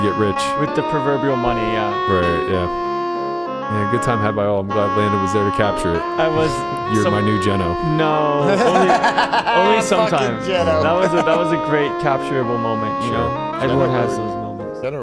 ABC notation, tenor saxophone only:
X:1
M:4/4
L:1/16
Q:1/4=97
K:Db
V:1 name="Tenor saxophone"
D2 D2 E4 F4 G2 G2 | F6 C D4- D z2 D2- | D4 E2 F6 G4 | F4 D2 C D4- D z2 C2- |
C4 D2 E6 F4 | D6 E F6- F z2 |]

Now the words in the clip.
get rich. With the proverbial money, yeah. Right? Yeah. Yeah. Good time had by all. I'm glad Landon was there to capture it. I was. You're some- my new Geno. No, only, only sometimes. Jeno. That was a, that was a great capturable moment. You Sure. know, everyone Jeno has ruined- those moments. Jenna